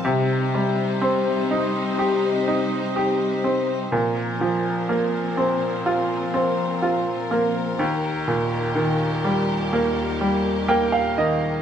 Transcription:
<<
  \new Staff \with { instrumentName = "Upright piano" } { \time 4/4 \key c \dorian \tempo 4 = 62 r1 | r1 | r2. g''16 f''16 ees''8 | }
  \new Staff \with { instrumentName = "Upright piano" } { \time 4/4 \key c \dorian c8 g8 c'8 ees'8 g'8 ees'8 g'8 c'8 | bes,8 f8 bes8 c'8 f'8 c'8 f'8 bes8 | ees,8 bes,8 ees8 g8 bes8 g8 bes8 ees8 | }
  \new Staff \with { instrumentName = "String section" } { \clef bass \time 4/4 \key c \dorian << { c''1 | bes'1~ | bes'1 | } \\ { <c g ees'>1 | <bes, f c'>1 | <ees, ees g'>1 | } >> }
>>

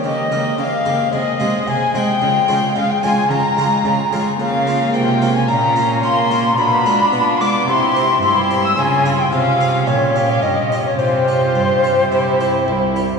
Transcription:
<<
  \new Staff \with { instrumentName = "Flute" } { \time 4/4 \key bes \dorian \tempo 4 = 109 ees''4 f''4 ees''4 aes''8 g''8~ | g''4 f''16 g''16 aes''8 bes''4. r8 | \key c \phrygian f''4 g''8. aes''16 bes''4 c'''4 | b''4. d'''8 c'''4 c'''8. e'''16 |
aes''8. g''16 f''4 des''8. f''16 ees''8. des''16 | c''2.~ c''8 r8 | }
  \new Staff \with { instrumentName = "Violin section" } { \time 4/4 \key bes \dorian ees''4 f''4 ees''4 aes''8 g''8~ | g''4 f''16 g''16 aes''8 bes''4. r8 | \key c \phrygian f''4 g''8. aes''16 bes''4 c'''4 | b''4. d'''8 c'''4 c'''8. e'''16 |
aes''8. g''16 f''4 des''8. f''16 ees''8. des''16 | c''2.~ c''8 r8 | }
  \new Staff \with { instrumentName = "Violin section" } { \time 4/4 \key bes \dorian g'8 g'8 g'8 g'8 aes'8 aes'8 aes'8 aes'8 | f'8 f'8 f'8 f'8 f'8 f'8 f'8 f'8 | \key c \phrygian f'2 f'2 | f'2 g'4 g'4 |
f'4 f'4 g'2 | g'2 g'4. r8 | }
  \new Staff \with { instrumentName = "Harpsichord" } { \time 4/4 \key bes \dorian r8 <ees' bes'>4 <ees' bes'>8 r8 <aes ees' aes'>4 <aes ees' aes'>8 | r8 <aes des' f'>4 <aes des' f'>8 r8 <aes des' f'>4 <aes des' f'>8 | \key c \phrygian r8 <bes des' f'>4 <bes des' f'>8 r8 <bes des' f'>4 <bes des' f'>8 | r8 <gis d' f'>4 <gis d' f'>8 r8 <c' e'>4 <c' e'>8 |
r8 <des' aes'>4 <des' aes'>8 r8 <des' g'>4 <des' g'>8 | r8 <f' g'>4 <f' g'>8 r8 <e' g'>4 <e' g'>8 | }
  \new Staff \with { instrumentName = "Harpsichord" } { \clef bass \time 4/4 \key bes \dorian des8 des8 des8 des8 c8 c8 c8 c8 | des8 des8 des8 des8 des8 des8 des8 des8 | \key c \phrygian des4 c4 bes,4 bes4 | b,4 b4 c4 g,4 |
des4 c4 bes,4 g,4 | c4 g,4 c4 c,4 | }
  \new Staff \with { instrumentName = "Viola section" } { \time 4/4 \key bes \dorian bes8 bes8 bes8 bes8 aes8 aes8 aes8 aes8 | aes8 aes8 aes8 aes8 aes8 aes8 aes8 aes8 | \key c \phrygian bes2 des'2 | d'2 e'4 e'4 |
des'4 des'4 des'2 | f'2 e'4. r8 | }
  \new Staff \with { instrumentName = "Cello section" } { \clef bass \time 4/4 \key bes \dorian des8 des8 des8 des8 c8 c8 c8 c8 | des8 des8 des8 des8 des8 des8 des8 des8 | \key c \phrygian des4 c4 bes,4 bes4 | b,4 b4 c4 g,4 |
des4 c4 bes,4 g,4 | c4 g,4 c4 c,4 | }
>>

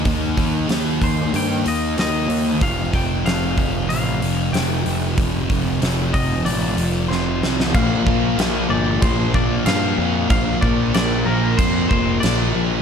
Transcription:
<<
  \new Staff \with { instrumentName = "Clean electric guitar" } { \time 4/4 \key bes \major \tempo 4 = 94 r4. c''8 g''8 ees''8 ees''4 | f''8 g''8 f''4 f''4 g''8. r16 | r4. ees''8 d''4 c''8. r16 | f''4. d''8 c''8 d''8 f''4 |
f''8 d''8 d''8 bes'8 c''8 c''8 d''8. r16 | }
  \new Staff \with { instrumentName = "Distorted electric guitar" } { \clef bass \time 4/4 \key bes \major <ees bes ees'>4 <ees bes ees'>4 <ees bes ees'>8 <bes ees'>8 <ees bes ees'>4 | <f, c f>4 <f, c f>4 <f, c f>8 <c f>8 <f, c f>4 | <f, c f>4 <f, c f>4 <f, c f>8 <c f>8 <f, c f>4 | <bes, f bes>8 <f bes>8 <bes, f bes>8 <f bes>4 <f bes>8 <bes, f bes>4 |
<bes, f bes>8 <f bes>8 <bes, f bes>8 <f bes>4 <f bes>8 <bes, f bes>4 | }
  \new Staff \with { instrumentName = "Picked electric bass" } { \clef bass \time 4/4 \key bes \major ees,8 ees,8 ees,8 ees,8 g,8 ees,8 ees,8 ees,8 | f,,8 f,,8 f,,8 f,,8 a,,8 f,,8 f,,8 f,,8 | f,,8 f,,8 f,,8 f,,8 a,,8 f,,8 f,,8 c,8 | bes,,4 bes,,8 g,,8 bes,,4 g,8 f,8 |
bes,,8 bes,,8 bes,,8 bes,,8 f,8 f,,8 bes,,8 bes,,8 | }
  \new DrumStaff \with { instrumentName = "Drums" } \drummode { \time 4/4 <hho bd>8 <hho bd>8 <hho sn>8 <hho bd>8 hho8 hho8 <hho sn>8 hho8 | <hho bd>8 <hho bd>8 <hho sn>8 <hho bd>8 hho8 hho8 <hho sn>8 hho8 | <hho bd>8 <hho bd>8 <hho sn>8 <hho bd>8 hho8 hho8 sn8 sn16 sn16 | <cymc bd>8 bd8 <cymc sn>4 <cymc bd>8 bd8 <cymc sn>4 |
<cymc bd>8 bd8 <cymc sn>4 <cymc bd>8 bd8 <cymc sn>4 | }
>>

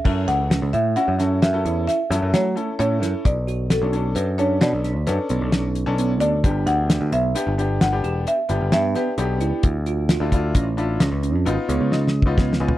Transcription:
<<
  \new Staff \with { instrumentName = "Marimba" } { \time 7/4 \key fis \phrygian \tempo 4 = 132 e''8 fis''4 e''8 fis''4 e''4 e''4 cis''4 cis''4 | d''4 a'4 b'8 cis''8 d''4 b'4 r4. d''8~ | d''8 fis''4 e''4. fis''4 e''4 e''8 b'4.~ | b'1. r4 | }
  \new Staff \with { instrumentName = "Grand piano" } { \time 7/4 \key fis \phrygian << { r1. r4 | r1. r4 | r1. r4 | r1 r8 cis''8 dis''4 eis''8 gis''8 | } \\ { <cis' e' a'>4. r8 <cis' e' fis'>16 r16 <cis' e' a'>8 r16 <cis' e' a'>4 r16 <cis' e' a'>8. r16 <cis' e' a'>16 r16 <cis' e' a'>4 | r4 r16 <cis' d' a'>16 <cis' d' a'>8. r16 <cis' d' a'>4 r8 <cis' d' a'>4~ <cis' d' a'>16 r8 <cis' d' a'>8 r16 <cis' d' a'>16 r16 | <b d' g'>4. r8 <b d' g'>16 r16 <b d' g'>8 r16 <b d' g'>4 r16 <b d' g'>8. r16 <b d' g'>16 r16 <b d' g'>4 | r4 r16 <d' e' f'>16 <d' e' f'>8. r16 <d' e' f'>8 r4 <b dis' eis'>4~ <b dis' eis'>16 r8 <b dis' eis'>8 r16 <b dis' eis'>16 r16 | } >> }
  \new Staff \with { instrumentName = "Tine electric piano" } { \time 7/4 \key fis \phrygian cis'4 cis'8 a8 cis'8 cis'4 e'4 r8 a4 cis'8 e'8~ | e'8 fis'8 fis'4 cis'8 d'8 d'8 d'4 b8 cis'4 b4 | d'4 d'8 b8 d'8 d'4 g'4 r8 b4 d'8 e'8~ | e'8 f'8 f'4 cis'8 d'8 cis'8 cis'4 b8 cis'4 b4 | }
  \new Staff \with { instrumentName = "Picked electric bass" } { \clef bass \time 7/4 \key fis \phrygian fis,8 cis,8. cis,16 a,8 r16 fis,8. fis,8 e,8 r8 fis,16 fis,16 fis8 r8 a,8 fis,16 r16 | b,,4~ b,,16 b,,8. fis,4 b,16 b,,8 d,16 fis,16 r16 b,,16 b,,4 b,,8. d,8 | g,,8 d,8. d,16 b,,8 r16 g,,8. g,,8 e,,8 r8 g,,16 g,,16 g,8 r8 b,,8 cis,16 r16 | d,4~ d,16 d,8. a,,4 cis,16 cis,8 eis,16 gis,,16 r16 cis,16 cis,4 cis,8. cis,16 r16 | }
  \new DrumStaff \with { instrumentName = "Drums" } \drummode { \time 7/4 <cymc bd>8 <hh sn>8 <hh sn>8 hh8 hh8 <hh sn>8 <hh sn>8 hh8 <hh sn>8 <hh sn>8 <hh sn>8 hh8 hh8 <hh sn>8 | <hh bd>8 hh8 <hh sn>8 hh8 hh8 hh8 <hh sn>8 <hh sn>8 <hh sn>8 hh8 <hh sn>8 hh8 hh8 hh8 | <hh bd>8 <hh sn>8 <hh sn>8 hh8 hh8 hh8 <hh sn>8 hh8 hh8 hh8 <hh sn>8 <hh sn>8 hh8 hh8 | <hh bd>8 hh8 <hh sn>8 <hh bd>8 <hh bd>8 hh8 <hh sn>8 hh8 hh8 hh8 \tuplet 3/2 { sn8 sn8 bd8 <bd sn>8 sn8 tomfh8 } | }
>>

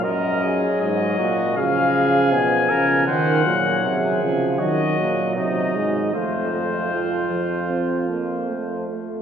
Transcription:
<<
  \new Staff \with { instrumentName = "Trumpet" } { \time 4/4 \key des \mixolydian \tempo 4 = 78 ees''4 ees''4 f''4 aes''4 | \key f \phrygian ges''4. r8 ees''4 ees''4 | c''2.~ c''8 r8 | }
  \new Staff \with { instrumentName = "Trumpet" } { \time 4/4 \key des \mixolydian bes'8 aes'4 ges'8 aes'4. bes'8 | \key f \phrygian c''8 r8 aes'4 ges'4 ees'4 | f'2.~ f'8 r8 | }
  \new Staff \with { instrumentName = "Trombone" } { \clef bass \time 4/4 \key des \mixolydian ges2 f2 | \key f \phrygian ees8 ges4 f8 ges4. aes8 | a8 a8 f8 f8 c'8 bes8 a8 a8 | }
  \new Staff \with { instrumentName = "Euphonium" } { \clef bass \time 4/4 \key des \mixolydian ges,4 aes,8 bes,8 des4 ces8 des8 | \key f \phrygian ees8 bes,8 c8 des8 ees8 bes,8 c8 aes,8 | f,2.~ f,8 r8 | }
>>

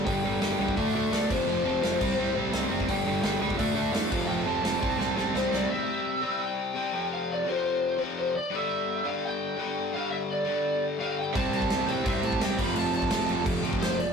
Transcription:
<<
  \new Staff \with { instrumentName = "Lead electric guitar" } { \time 4/4 \key c \major \tempo 4 = 170 g''4 g''4 e''4 d''8 c''8~ | c''2~ c''8 r4. | g''4 g''4 e''4 f''4 | g''8 a''2~ a''8 c''8 d''8 |
e''2 g''2 | f''8 d''8 c''4. r8 c''8 d''8 | e''4. f''8 g''2 | f''8 e''8 d''4. r8 f''8 g''8 |
a''8 a''4 g''8 e''8 a''8 g''8 b''8 | a''8 a''4. r4 c''8 d''8 | }
  \new Staff \with { instrumentName = "Overdriven electric guitar" } { \clef bass \time 4/4 \key c \major <g, d g>8 <g, d g>8 <g, d g>8 <g, d g>8 <d a d'>8 <d a d'>8 <d a d'>8 <f, c f>8 | <f, c f>8 <f, c f>8 <f, c f>8 <c g c'>8 <c g c'>8 <c g c'>8 <c g c'>8 <c g c'>8 | <g, d g>8 <g, d g>8 <g, d g>8 <g, d g>8 <d a d'>8 <d a d'>8 <d a d'>8 <f, c f>8 | <f, c f>8 <f, c f>8 <f, c f>8 <c g c'>8 <c g c'>8 <c g c'>8 <c g c'>8 <c g c'>8 |
r1 | r1 | r1 | r1 |
<c g c'>2 <c g c'>4. <f, c f>8~ | <f, c f>4. <f, c f>2 r8 | }
  \new Staff \with { instrumentName = "Overdriven electric guitar" } { \clef bass \time 4/4 \key c \major <g, d g>8 <g, d g>8 <g, d g>8 <g, d g>8 <d a d'>8 <d a d'>8 <d a d'>8 <f, c f>8 | <f, c f>8 <f, c f>8 <f, c f>8 <c g c'>8 <c g c'>8 <c g c'>8 <c g c'>8 <c g c'>8 | <g, d g>8 <g, d g>8 <g, d g>8 <g, d g>8 <d a d'>8 <d a d'>8 <d a d'>8 <f, c f>8 | <f, c f>8 <f, c f>8 <f, c f>8 <c g c'>8 <c g c'>8 <c g c'>8 <c g c'>8 <c g c'>8 |
<c g c'>4. <c g c'>4. <c g c'>8 <f, c f>8~ | <f, c f>4 <f, c f>4. <f, c f>4 r8 | <g, d g>4. <g, d g>4. <g, d g>4 | <g, d g>4. <g, d g>4. <g, d g>4 |
<c g c'>4. <c g c'>4. <c g c'>8 <f, c f>8~ | <f, c f>4 <f, c f>4. <f, c f>4 r8 | }
  \new Staff \with { instrumentName = "Picked electric bass" } { \clef bass \time 4/4 \key c \major g,,8 g,,8 g,,8 c,8 d,8 d,8 d,8 f,,8 | f,,8 f,,8 f,,8 c,8 c,8 a,,8 c,8 fis,,8 | g,,8 g,,8 g,,8 cis,8 d,8 d,8 e,8 f,,8 | f,,8 f,,8 f,,8 c,8 c,8 a,,8 c,8 c,8 |
r1 | r1 | r1 | r1 |
c,8 c,8 c,8 c,8 c,8 a,8 c,8 f,,8 | f,,8 f,,8 f,,8 f,,8 f,,8 d,8 f,,8 f,,8 | }
  \new DrumStaff \with { instrumentName = "Drums" } \drummode { \time 4/4 <hho bd>4 <hho sn>8. bd16 <hho bd>4 <hho sn>8 <cymc bd>8 | r4 <hho sn>8 <cymc bd>8 r4 <hho sn>8. bd16 | <hho bd>4 <hho sn>8. bd16 <hho bd>4 <hho sn>8 <cymc bd>8 | r4 <hho sn>8 bd8 sn8 sn8 sn8 sn8 |
r4 r4 r4 r4 | r4 r4 r4 r4 | r4 r4 r4 r4 | r4 r4 r4 r4 |
<cymc bd>8 cymc16 bd16 <cymc sn>8 cymc8 <cymc bd>8 cymc16 bd16 <cymc sn>8 <cymc bd>8 | cymc8 cymc16 bd16 <cymc sn>8 cymc8 <cymc bd>8 cymc16 bd16 <cymc sn>8 cymc8 | }
>>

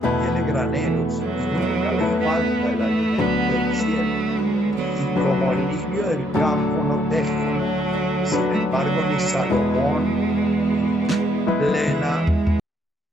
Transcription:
<<
  \new Staff \with { instrumentName = "Grand piano" } { \time 4/4 \key e \mixolydian \tempo 4 = 76 <a e' b'>2 r8 <a e' b'>4. | <fis d' b'>2 r8 <fis d' b'>4. | <fis d' a'>2 r8 <fis d' b'>4. | <gis e' b'>2 r8 <gis e' b'>4. | }
  \new Staff \with { instrumentName = "Grand piano" } { \clef bass \time 4/4 \key e \mixolydian <e, b,>1 | <d, d>1 | <d, a,>1 | <e, b,>1 | }
  \new Staff \with { instrumentName = "Steel-string acoustic guitar" } { \time 4/4 \key e \mixolydian <e, b, e a b e'>4. <e a b e'>8 <e, b, e a b e'>8 <e a b e'>8 <e a b e'>8 <e a b e'>8 | <d b d' fis'>4. <b d' fis'>8 <d b d' fis'>8 <b d' fis'>8 <d b d' fis'>8 <b d' fis'>8 | <d a d' fis'>2 <d a d' fis'>8 <a d' fis'>8 <d a d' fis'>8 <a d' fis'>8 | <e, b, e gis b e'>2 <e, b, e gis b e'>8 <e gis b e'>8 <e gis b e'>4 | }
  \new Staff \with { instrumentName = "Cello" } { \clef bass \time 4/4 \key e \mixolydian r4 e8 fis4~ fis16 b8. a8 | b8. a8. gis8 fis4. r8 | r4 d8 fis4~ fis16 a16 fis4 | gis2. e8 gis8 | }
  \new Staff \with { instrumentName = "String section" } { \clef bass \time 4/4 \key e \mixolydian << { b1~ | b1 | a1 | b1 | } \\ { <e, e a>1 | <d, d fis>1~ | <d, d fis>1 | <e, e gis>1 | } >> }
  \new DrumStaff \with { instrumentName = "Drums" } \drummode { \time 4/4 r4 r4 r4 r4 | r4 r4 r4 r4 | r4 r4 r4 r4 | r4 r4 sn8 tommh16 tommh16 toml8 tomfh16 tomfh16 | }
>>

